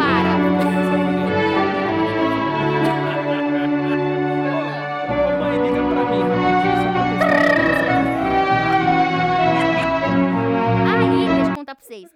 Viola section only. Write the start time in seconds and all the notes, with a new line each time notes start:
0.03 F#4 A4
0.33 D4 F#4
0.65 F#4 A4
0.96 D4 F#4
1.27 E4 B4
1.58 D4 D5
1.89 E4 A4
2.19 C#4 C#5
2.52 F#4 A4
2.83 D4 F#4
3.15 G4
3.48 F#4
4.45 C#5
4.77 D5
5.09 F#3 D4
5.41 F#3 D4
5.72 F#3 D4
6.02 F#3 D4
6.34 F#3 D4
6.65 F#3 D4
6.96 F#3 D4
7.27 F#3 D4
7.58 E3 C#4
7.88 E3 C#4
8.19 E3 C#4
8.51 E3 C#4
8.80 E3 C#4
9.12 E3 C#4
9.43 E3 C#4
9.73 E3 C#4
10.05 F#3 C#4
10.36 F#3 C#4
10.66 F#3 C#4
10.97 F#3 C#4
11.28 F#3 C#4